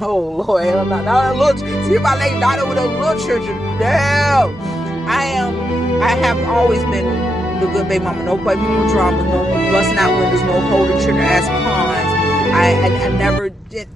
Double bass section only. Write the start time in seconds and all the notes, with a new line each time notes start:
0.60 G1
2.60 F#1
3.59 G1
4.58 E2
6.54 D#2
7.53 E2
8.52 C#2
9.50 B1
10.50 C#2
11.48 D2
11.96 F#1
12.47 G1
12.97 B1